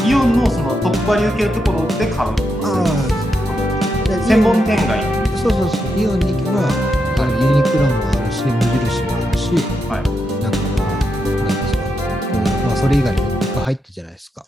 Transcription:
Already playing: C3 E3 G3 C4 D4 E4 G4 D5
0.00 G4
0.10 A1, closed hi-hat
0.22 G#1, closed hi-hat
0.34 A1, closed hi-hat
0.45 A#1 A#2 D3 F3 A#3 D4 E4 F4 D5, kick, closed hi-hat
0.57 closed hi-hat
0.69 A#3 D4 F4 D5, closed hi-hat
0.82 A#2, closed hi-hat
0.94 A#1 F4, snare
1.06 closed hi-hat
1.17 C2, closed hi-hat
1.29 closed hi-hat
1.41 A#1 F4, closed hi-hat
1.53 closed hi-hat
1.65 A#1 A#3 D4 F4 D5, kick, closed hi-hat
1.78 closed hi-hat
1.90 snare
2.02 A1, closed hi-hat
2.13 F1, closed hi-hat
2.25 F#1, closed hi-hat
2.37 G1 G2 G3 A3 B3 D4 G4 B4, kick, closed hi-hat
2.49 closed hi-hat
2.61 A3 D4 G4 A#4, closed hi-hat
2.68 B4
2.74 G2, closed hi-hat
2.86 G1, snare
2.98 closed hi-hat
3.09 A1 A4, kick, closed hi-hat
3.21 closed hi-hat
3.33 G1 G4, kick, closed hi-hat
3.46 closed hi-hat
3.57 G1 A3 D4 G4 B4, closed hi-hat
3.70 closed hi-hat
3.81 snare
3.93 E1, closed hi-hat
4.05 F1 F3 G3 A3 C4 F4 G4 C5, kick, closed hi-hat
4.18 E1, closed hi-hat
4.30 F1 F4, closed hi-hat
4.41 closed hi-hat
4.53 A3 F4 G4 C5, closed hi-hat
4.66 F2, closed hi-hat
4.78 F1, snare
4.90 closed hi-hat
5.01 G1, closed hi-hat
5.13 closed hi-hat
5.25 F1, kick, closed hi-hat
5.38 closed hi-hat
5.49 F1 A3 F4 G4 C5, kick, closed hi-hat
5.62 closed hi-hat
5.73 snare
5.85 E1, closed hi-hat
5.98 A#1, closed hi-hat
6.10 B1, closed hi-hat
6.21 C2 C3 E3 C4 D4 E4 G4 D5, kick, closed hi-hat
6.33 closed hi-hat
6.45 C4 E4 G4 A4 D5, closed hi-hat
6.58 C3 B4, closed hi-hat
6.70 C2 C5, snare
6.81 closed hi-hat
6.93 D2, kick, closed hi-hat
7.05 closed hi-hat
7.17 C2 C5, kick, closed hi-hat
7.29 closed hi-hat
7.41 C2 C4 E4 G4 D5, closed hi-hat
7.53 closed hi-hat
7.65 snare
7.77 A1, closed hi-hat
7.89 G#1 A4, closed hi-hat
8.01 A1, closed hi-hat
8.13 A#1 A#2 D3 F3 A#3 D4 F4 G4 A#4 D5, kick, closed hi-hat
8.25 closed hi-hat
8.36 A#3 D4 F4 D5, closed hi-hat
8.49 A#2, closed hi-hat
8.61 A#1, snare
8.73 closed hi-hat
8.85 C2 A#4, closed hi-hat
8.97 closed hi-hat
9.09 A#1, closed hi-hat
9.21 closed hi-hat
9.33 A#1 A#3 D4 F4 D5, kick, closed hi-hat
9.45 closed hi-hat
9.57 snare
9.69 A1, closed hi-hat
9.81 F1, closed hi-hat
9.93 F#1, closed hi-hat
10.05 G1 G2 D3 G3 A3 B3 D4 G4 B4, kick, closed hi-hat
10.17 closed hi-hat
10.29 A3 D4 G4 B4, closed hi-hat
10.41 G2, closed hi-hat
10.53 G1, snare
10.65 closed hi-hat
10.77 A1 A4, kick, closed hi-hat
10.89 closed hi-hat
11.01 G1 G4, kick, closed hi-hat
11.13 closed hi-hat
11.25 G1 A3 D4 G4 B4, closed hi-hat
11.38 closed hi-hat
11.49 snare
11.62 E1, closed hi-hat
11.73 F1 F3 G3 A3 C4 F4 G4 C5, kick, closed hi-hat
11.85 E1, closed hi-hat
11.97 F1 F4, closed hi-hat
12.10 closed hi-hat
12.21 A3 F4 G4 C5, closed hi-hat
12.34 F2, closed hi-hat
12.46 F1, snare
12.58 closed hi-hat
12.69 G1, closed hi-hat
12.82 closed hi-hat
12.93 F1, kick, closed hi-hat
13.05 closed hi-hat
13.17 F1 A3 F4 G4 C5, kick, closed hi-hat
13.30 closed hi-hat
13.41 G4, snare
13.54 E1, closed hi-hat

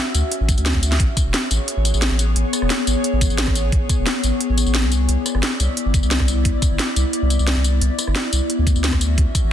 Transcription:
Already playing: C#4 F#4 E5
0.15 D2, closed hi-hat, tambourine
0.32 closed hi-hat
0.41 A1
0.49 kick, closed hi-hat, tambourine
0.58 D2, closed hi-hat, tambourine
0.66 snare, closed hi-hat
0.75 D2, kick
0.83 closed hi-hat, tambourine
0.92 snare, closed hi-hat
1.00 A1 B3 G#4 C#5, kick, closed hi-hat
1.17 kick, closed hi-hat, tambourine
1.26 E1
1.34 snare, closed hi-hat
1.51 A1, closed hi-hat, tambourine
1.68 closed hi-hat
1.77 A1
1.85 closed hi-hat, tambourine
1.94 A1, tambourine
2.02 snare, closed hi-hat
2.11 A1
2.19 closed hi-hat, tambourine
2.36 A1, closed hi-hat
2.53 cross-stick, closed hi-hat, tambourine
2.62 E1, cross-stick
2.70 snare, closed hi-hat
2.87 A1, closed hi-hat, tambourine
3.04 closed hi-hat
3.13 A1
3.21 kick, closed hi-hat, tambourine
3.30 A1, tambourine
3.38 snare, closed hi-hat
3.47 A1, kick, cross-stick
3.55 closed hi-hat, tambourine
3.72 A1, kick, closed hi-hat
3.89 kick, closed hi-hat, tambourine
3.98 E1
4.06 snare, closed hi-hat
4.24 A1, closed hi-hat, tambourine
4.41 closed hi-hat
4.50 A1
4.58 closed hi-hat, tambourine
4.66 A1, tambourine
4.75 snare, closed hi-hat
4.83 C2
4.92 E4 D5, closed hi-hat, tambourine
5.09 C2, closed hi-hat
5.26 cross-stick, closed hi-hat, tambourine
5.35 G1, cross-stick
5.43 snare, closed hi-hat
5.60 C2, closed hi-hat, tambourine
5.77 closed hi-hat
5.86 G1
5.94 kick, closed hi-hat, tambourine
6.03 C2, tambourine
6.11 snare, closed hi-hat
6.20 C2, kick, cross-stick
6.28 closed hi-hat, tambourine
6.45 C2, kick, closed hi-hat
6.62 kick, closed hi-hat, tambourine
6.71 G1
6.79 snare, closed hi-hat
6.96 C2, closed hi-hat, tambourine
7.13 closed hi-hat
7.22 C2
7.30 closed hi-hat, tambourine
7.39 C2, tambourine
7.47 snare, closed hi-hat
7.56 C2
7.64 closed hi-hat, tambourine
7.82 C2, closed hi-hat
7.99 cross-stick, closed hi-hat, tambourine
8.07 G1, cross-stick
8.15 snare, closed hi-hat
8.33 C2, closed hi-hat, tambourine
8.50 C#4 F#4 E5, closed hi-hat
8.59 D2
8.67 kick, closed hi-hat, tambourine
8.76 D2, tambourine
8.84 snare, closed hi-hat
8.93 D2, kick, cross-stick
9.01 closed hi-hat, tambourine
9.18 D2, kick, closed hi-hat
9.35 kick, closed hi-hat, tambourine
9.44 A1

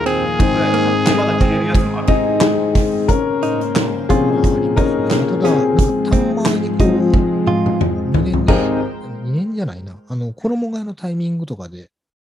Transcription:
Already playing: D#2 A#2 F3 A#3 D#4 F4 G#4
0.06 C4 G#4, ride
0.39 G#2 D#3 C4 D#4 G#4 C5, kick, ride
0.74 A#3, ride
1.07 snare, clap, ride
1.41 C4, kick, ride
1.75 kick, ride
2.07 C4 D#4 G#4 D#5, kick, ride
2.41 G#3 D#4, snare, clap, ride
2.75 kick, snare, open hi-hat, ride
3.08 C#3 A#3 C#4 A#4 C5, kick, closed hi-hat
3.43 D#4, closed hi-hat
3.61 closed hi-hat
3.76 snare, clap, closed hi-hat
4.09 A#2 F3 C4 C#4 F4 G#4, kick, closed hi-hat
4.44 kick, closed hi-hat
4.77 C#4 D#4 A#4, kick, closed hi-hat
5.11 snare, clap, closed hi-hat
5.44 C4 C#4 G#4, snare, closed hi-hat
5.78 G#2 F3 G#3, kick, closed hi-hat
6.12 C4, kick, closed hi-hat
6.45 snare, clap, closed hi-hat
6.79 F3 G#3 C4 D#4, kick, closed hi-hat
7.13 kick, high tom
7.47 F4, mid tom
7.66 mid tom
7.81 mid tom
8.14 floor tom
8.33 floor tom
8.48 G#1 G#3 C4 D#4 G4 G#4 A#4 C5 G5, kick, crash

